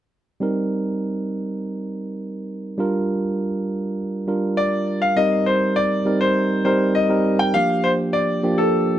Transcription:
0.40 tine electric piano G3 C4 D#4 A#4
2.78 tine electric piano G3 D4 F4 A#4
4.27 tine electric piano G3 D4 F4 A#4
4.57 grand piano D5
5.02 grand piano F5
5.16 tine electric piano G3 C4 D#4 A#4, grand piano D#5
5.46 grand piano C5
5.76 grand piano D5
6.05 tine electric piano G3 C4 D#4 A#4
6.21 grand piano C5
6.65 tine electric piano G3 C4 D#4 A#4, grand piano C5
6.95 grand piano D#5
7.09 tine electric piano G3 C4 D#4 A#4
7.39 grand piano G5
7.54 tine electric piano F3 A#3 D4 G4, grand piano F5
7.84 grand piano C5
8.13 grand piano D5
8.43 tine electric piano F3 A#3 D4 G4
8.58 grand piano A4

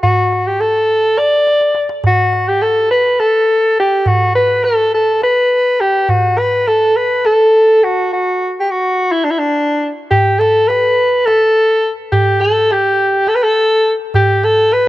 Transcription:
0.03 soprano saxophone F#4, darbuka dum
0.32 darbuka tek
0.47 soprano saxophone G4
0.60 soprano saxophone A4, darbuka tek
0.90 darbuka ka
1.18 soprano saxophone D5, darbuka tek
1.47 darbuka tek
1.61 darbuka ka
1.75 darbuka tek
1.90 darbuka ka
2.04 soprano saxophone F#4, darbuka dum
2.33 darbuka tek
2.48 soprano saxophone G4
2.62 soprano saxophone A4, darbuka tek
2.91 soprano saxophone B4
3.20 soprano saxophone A4, darbuka tek
3.77 soprano saxophone G4, darbuka ka
4.06 soprano saxophone F#4, darbuka dum
4.35 soprano saxophone B4
4.64 soprano saxophone A4, darbuka tek
4.94 soprano saxophone A4
5.22 soprano saxophone B4, darbuka tek
5.80 soprano saxophone G4, darbuka ka
6.09 soprano saxophone F#4, darbuka dum
6.38 soprano saxophone B4, darbuka tek
6.68 soprano saxophone A4, darbuka tek
6.96 soprano saxophone B4
7.25 soprano saxophone A4, darbuka tek
7.81 soprano saxophone F#4, darbuka ka
8.13 soprano saxophone F#4
8.60 soprano saxophone G4
8.71 soprano saxophone F#4
9.12 soprano saxophone E4
9.24 soprano saxophone D4
9.31 soprano saxophone E4
9.38 soprano saxophone D4
10.11 soprano saxophone G4, darbuka dum
10.39 soprano saxophone A4, darbuka tek
10.68 soprano saxophone B4, darbuka tek
10.99 darbuka ka
11.26 soprano saxophone A4, darbuka tek
12.12 soprano saxophone G4, darbuka dum
12.41 soprano saxophone A4, darbuka tek
12.71 soprano saxophone G4, darbuka tek
13.27 soprano saxophone A4, darbuka tek
13.35 soprano saxophone B4
13.43 soprano saxophone A4
14.14 soprano saxophone G4, darbuka dum
14.43 soprano saxophone A4, darbuka tek
14.72 soprano saxophone B4, darbuka tek

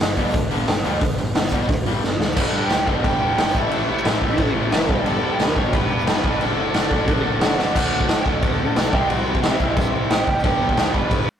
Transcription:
0.00 picked electric bass G1, distorted electric guitar G2 D3, snare, open hi-hat
0.17 picked electric bass G1, distorted electric guitar G2 D3 G3, kick, open hi-hat
0.33 picked electric bass D2, distorted electric guitar G2 D3, kick, open hi-hat
0.50 picked electric bass G1, distorted electric guitar G2 D3 G3, open hi-hat
0.67 picked electric bass G1, distorted electric guitar G2 D3, snare, open hi-hat
0.83 picked electric bass D2, distorted electric guitar G2 D3 G3, open hi-hat
1.00 picked electric bass G1, distorted electric guitar G2 D3, kick, open hi-hat
1.17 picked electric bass G1, distorted electric guitar G2 D3, open hi-hat
1.35 picked electric bass G1, distorted electric guitar G2 D3, snare, open hi-hat
1.51 picked electric bass G1, distorted electric guitar G2 D3 G3, kick, open hi-hat
1.68 picked electric bass D2, distorted electric guitar G2 D3, kick, open hi-hat
1.85 picked electric bass G1, distorted electric guitar G2 D3 G3, open hi-hat
2.02 picked electric bass G1, distorted electric guitar G2 D3, snare
2.19 picked electric bass D2, distorted electric guitar G2 D3, snare
2.36 picked electric bass G1, distorted electric guitar G2 D3 G3, overdriven electric guitar B3 D4, lead electric guitar A4 A5, kick, crash
2.52 picked electric bass G2, distorted electric guitar G2 D3 G3
2.62 lead electric guitar G4 G5
2.69 picked electric bass D2, distorted electric guitar G2 D3 G3, snare, crash
2.86 picked electric bass G1, distorted electric guitar G2 D3 G3, overdriven electric guitar B3 D4, lead electric guitar A4 A5, kick
3.03 picked electric bass G1, distorted electric guitar G2 D3 G3, lead electric guitar G4 G5, kick, crash
3.19 picked electric bass E1, distorted electric guitar G2 D3 G3
3.36 picked electric bass G1, distorted electric guitar G2 D3 G3, lead electric guitar G4 G5, snare, crash
3.40 overdriven electric guitar B3 D4
3.53 picked electric bass A1, distorted electric guitar A2 E3 A3, overdriven electric guitar C#4, lead electric guitar E4 E5, kick
3.57 overdriven electric guitar E4
3.70 picked electric bass A1, distorted electric guitar A2 E3 A3, crash
3.87 picked electric bass A1, distorted electric guitar A2 E3 A3
4.03 picked electric bass A1, distorted electric guitar A2 E3 A3, snare, crash
4.07 overdriven electric guitar C#4 E4
4.20 picked electric bass A1, distorted electric guitar A2 E3 A3, kick
4.38 picked electric bass A1, distorted electric guitar A2 E3 A3, kick, crash
4.54 picked electric bass A1, distorted electric guitar A2 E3 A3, overdriven electric guitar C#4 E4
4.71 picked electric bass F#1, distorted electric guitar A2 E3 A3, snare, crash
4.87 picked electric bass G1, distorted electric guitar G2 D3 G3, overdriven electric guitar B3 D4 G4, kick
5.04 picked electric bass G1, distorted electric guitar G2 D3 G3, lead electric guitar A4 A5, crash
5.22 distorted electric guitar G2 D3 G3, picked electric bass G2
5.32 lead electric guitar G4 G5
5.38 picked electric bass D2, distorted electric guitar G2 D3 G3, overdriven electric guitar B3 D4 G4, lead electric guitar B4 B5, snare, crash
5.56 picked electric bass G1, distorted electric guitar G2 D3 G3, lead electric guitar C#5 C#6, kick
5.72 picked electric bass G1, distorted electric guitar G2 D3 G3, lead electric guitar B4 B5, kick, crash
5.90 picked electric bass E1, distorted electric guitar G2 D3 G3, overdriven electric guitar B3 D4 G4
6.06 picked electric bass F1, distorted electric guitar G2 D3 G3, lead electric guitar B4 B5, snare, crash
6.23 picked electric bass F#1, distorted electric guitar D3 A3 D4, overdriven electric guitar F#3 F#4, kick
6.41 picked electric bass F#1, distorted electric guitar D3 A3 D4, lead electric guitar A4 A5, crash
6.58 picked electric bass F#1, distorted electric guitar D3 A3 D4
6.74 picked electric bass F#1, distorted electric guitar D3 A3 D4, overdriven electric guitar F#3 F#4, snare, crash
6.91 picked electric bass F#1, distorted electric guitar D3 A3 D4, kick
7.08 picked electric bass F#1, distorted electric guitar D3 A3 D4, kick, crash
7.24 picked electric bass F#1, distorted electric guitar D3 A3 D4, overdriven electric guitar F#3 F#4
7.41 picked electric bass F#1, distorted electric guitar D3 A3 D4, lead electric guitar F#4 F#5, snare, crash
7.59 picked electric bass F#1, distorted electric guitar D3 A3 D4, snare
7.75 picked electric bass D2, distorted electric guitar D3 A3 D4, overdriven electric guitar F#3, lead electric guitar F#4 F#5, kick, crash
7.92 picked electric bass D2
8.01 kick
8.09 picked electric bass A2, snare, crash
8.19 lead electric guitar G5
8.25 picked electric bass D2, distorted electric guitar D3 A3 D4, lead electric guitar A4 A5, kick
8.42 picked electric bass D2, kick, crash
8.76 picked electric bass B1, snare, crash
8.92 picked electric bass C2, distorted electric guitar C3 G3 C4, overdriven electric guitar E4, lead electric guitar G4 G5, kick
9.09 picked electric bass C2, lead electric guitar F#4 F#5, crash
9.35 kick
9.42 distorted electric guitar C3 G3 C4, picked electric bass C3, lead electric guitar E4 E5, snare, crash
9.60 picked electric bass C2, kick
9.77 picked electric bass G2, kick, crash
9.93 picked electric bass C2
10.10 picked electric bass A1, overdriven electric guitar C3 G3 C4 E4, lead electric guitar G4 G5, snare, crash
10.27 picked electric bass F#1, kick
10.43 picked electric bass G1, distorted electric guitar G2 D3 G3, overdriven electric guitar B3 D4, lead electric guitar G4 G5, kick, crash
10.60 picked electric bass G1
10.69 kick
10.77 picked electric bass D2, snare, crash
10.94 picked electric bass G1, distorted electric guitar G2 D3 G3, lead electric guitar B4 B5, kick
11.11 picked electric bass G1, kick, crash

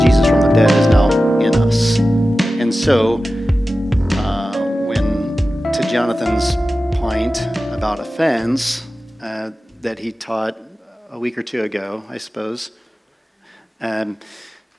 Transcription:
Already playing: upright bass B1, tine electric piano E3 B3 D4 E4 G4 D5 E5 G5
0.07 kick
0.23 tine electric piano D4 D5, closed hi-hat
0.50 upright bass A1
0.66 tine electric piano C4 C5, snare, closed hi-hat
0.92 kick
1.09 tine electric piano A#3 A#4, closed hi-hat
1.53 upright bass A1, closed hi-hat
1.95 tine electric piano G3 A#3 C#4, closed hi-hat
2.39 snare, closed hi-hat
2.82 upright bass G1, closed hi-hat
3.25 closed hi-hat
3.49 kick
3.67 tine electric piano G3 A#3 C#4, closed hi-hat
3.92 upright bass F1, kick
4.10 snare, closed hi-hat
4.53 tine electric piano C#4 C#5, closed hi-hat
4.95 upright bass D2, tine electric piano F3 C4 D4 D5, kick, closed hi-hat
5.38 kick, closed hi-hat
5.65 tine electric piano E4 E5
5.82 snare, closed hi-hat
6.26 upright bass C2, tine electric piano F4 F5, closed hi-hat
6.50 kick
6.69 closed hi-hat
6.93 kick
7.05 tine electric piano D#5
7.11 tine electric piano E4 E5, closed hi-hat
7.36 upright bass B1
7.54 tine electric piano D4 D5, snare, closed hi-hat
7.78 kick
7.97 tine electric piano C4 C5, closed hi-hat
8.39 upright bass A#1, closed hi-hat
8.82 tine electric piano G#3 C4 D4, closed hi-hat
9.26 closed hi-hat
9.69 upright bass G#1, closed hi-hat

